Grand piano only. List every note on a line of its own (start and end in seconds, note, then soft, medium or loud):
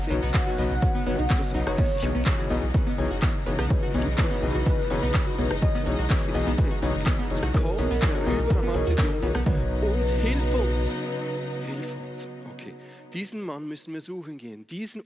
0.10 0.18 B2 medium
0.10 0.18 F#3 medium
0.10 0.18 D#4 medium
0.10 0.18 B4 medium
0.10 0.18 C#5 medium
0.34 0.56 B2 loud
0.34 0.56 F#3 medium
0.34 0.56 D#4 medium
0.34 0.56 B4 medium
0.34 0.55 C#5 loud
0.58 0.70 B2 loud
0.58 0.70 F#3 medium
0.58 0.70 D#4 medium
0.58 0.70 B4 medium
0.58 0.70 D#5 loud
0.82 0.94 B2 medium
0.82 0.94 F#3 medium
0.82 0.94 D#4 medium
0.82 0.94 B4 medium
0.82 0.94 C#5 loud
1.06 1.14 B2 medium
1.06 1.14 F#3 medium
1.06 1.14 D#4 medium
1.06 1.14 B4 medium
1.06 1.14 C#5 medium
1.30 1.52 B2 medium
1.30 1.52 F#3 medium
1.30 1.52 D#4 medium
1.30 1.52 B4 medium
1.30 1.52 C#5 medium
1.54 1.64 F#3 medium
1.54 1.64 D#4 medium
1.54 1.64 B4 medium
1.54 1.64 D#5 medium
1.67 1.76 F#3 medium
1.67 1.76 D#4 medium
1.67 1.76 B4 medium
1.67 1.76 C#5 loud
1.78 1.86 B2 medium
2.02 2.10 B2 medium
2.02 2.10 E3 medium
2.02 2.10 D#4 medium
2.02 2.10 G#4 medium
2.02 2.10 C#5 medium
2.26 2.48 B2 loud
2.26 2.48 E3 medium
2.26 2.48 D#4 medium
2.26 2.48 G#4 medium
2.26 2.48 C#5 loud
2.50 2.62 B2 loud
2.50 2.62 E3 medium
2.50 2.62 D#4 medium
2.50 2.62 G#4 medium
2.50 2.62 D#5 loud
2.74 2.86 B2 medium
2.74 2.86 E3 medium
2.74 2.86 D#4 medium
2.74 2.86 G#4 medium
2.74 2.86 B4 loud
2.98 3.06 B2 medium
2.98 3.06 E3 medium
2.98 3.06 D#4 medium
2.98 3.06 G#4 medium
2.98 3.06 C#5 loud
3.22 3.30 B2 medium
3.22 3.30 E3 medium
3.22 3.30 D#4 medium
3.22 3.30 G#4 medium
3.22 3.30 C#5 medium
3.46 3.54 B2 medium
3.46 3.54 E3 medium
3.46 3.54 D#4 medium
3.46 3.54 G#4 medium
3.46 3.54 C#5 medium
3.70 3.78 B2 medium
3.70 3.78 E3 medium
3.70 3.78 D#4 medium
3.70 3.78 G#4 medium
3.70 3.78 C#5 loud
3.94 4.02 B2 medium
3.94 4.02 E3 medium
3.94 4.02 D#4 medium
3.94 4.02 G#4 medium
3.94 4.02 C#5 medium
4.18 4.40 B2 loud
4.18 4.40 E3 medium
4.18 4.40 D#4 medium
4.18 4.40 G#4 medium
4.18 4.40 C#5 loud
4.42 4.54 B2 loud
4.42 4.54 E3 medium
4.42 4.54 D#4 medium
4.42 4.54 G#4 medium
4.42 4.54 D#5 loud
4.66 4.78 B2 medium
4.66 4.78 E3 medium
4.66 4.78 D#4 medium
4.66 4.78 G#4 medium
4.66 4.78 B4 loud
4.90 4.98 B2 medium
4.90 4.98 E3 medium
4.90 4.98 D#4 medium
4.90 4.98 G#4 medium
4.90 4.98 C#5 loud
5.14 5.22 B2 medium
5.14 5.22 E3 medium
5.14 5.22 D#4 medium
5.14 5.22 G#4 medium
5.14 5.22 C#5 medium
5.38 5.46 B2 medium
5.38 5.46 E3 medium
5.38 5.46 D#4 medium
5.38 5.46 G#4 medium
5.38 5.46 C#5 medium
5.62 5.70 B2 medium
5.62 5.70 E3 medium
5.62 5.70 D#4 medium
5.62 5.70 G#4 medium
5.62 5.70 C#5 loud
5.86 5.94 B2 medium
5.86 5.94 E3 medium
5.86 5.94 D#4 medium
5.86 5.94 G#4 medium
5.86 5.94 C#5 medium
6.10 6.32 B2 loud
6.10 6.32 E3 medium
6.10 6.32 D#4 medium
6.10 6.32 G#4 medium
6.10 6.32 C#5 loud
6.34 6.46 B2 loud
6.34 6.46 E3 medium
6.34 6.46 D#4 medium
6.34 6.46 G#4 medium
6.34 6.46 D#5 loud
6.58 6.70 B2 medium
6.58 6.70 E3 medium
6.58 6.70 D#4 medium
6.58 6.70 G#4 medium
6.58 6.70 B4 loud
6.82 6.90 B2 medium
6.82 6.90 E3 medium
6.82 6.90 D#4 medium
6.82 6.90 G#4 medium
6.82 6.90 C#5 loud
7.06 7.14 B2 medium
7.06 7.14 E3 medium
7.06 7.14 D#4 medium
7.06 7.14 G#4 medium
7.06 7.14 C#5 medium
7.30 7.38 B2 medium
7.30 7.38 E3 medium
7.30 7.38 D#4 medium
7.30 7.38 G#4 medium
7.30 7.38 C#5 medium
7.54 7.62 B2 medium
7.54 7.62 E3 medium
7.54 7.62 D#4 medium
7.54 7.62 G#4 medium
7.54 7.62 C#5 loud
7.78 7.86 B2 medium
7.78 7.86 E3 medium
7.78 7.86 D#4 medium
7.78 7.86 G#4 medium
7.78 7.86 C#5 medium
8.02 8.24 B2 loud
8.02 8.24 E3 medium
8.02 8.24 D#4 medium
8.02 8.24 G#4 medium
8.02 8.24 C#5 loud
8.26 8.38 B2 loud
8.26 8.38 E3 medium
8.26 8.38 D#4 medium
8.26 8.38 G#4 medium
8.26 8.38 D#5 loud
8.50 8.62 B2 medium
8.50 8.62 E3 medium
8.50 8.62 D#4 medium
8.50 8.62 G#4 medium
8.50 8.62 B4 loud
8.74 8.82 B2 medium
8.74 8.82 E3 medium
8.74 8.82 D#4 medium
8.74 8.82 G#4 medium
8.74 8.82 C#5 loud
8.98 9.06 B2 medium
8.98 9.06 E3 medium
8.98 9.06 D#4 medium
8.98 9.06 G#4 medium
8.98 9.06 C#5 medium
9.22 9.30 E3 medium
9.22 9.30 D#4 medium
9.22 9.30 G#4 medium
9.22 9.30 C#5 medium
9.46 13.08 F#3 medium
9.46 13.08 D#4 medium
9.46 13.08 B4 medium
9.46 13.08 C#5 loud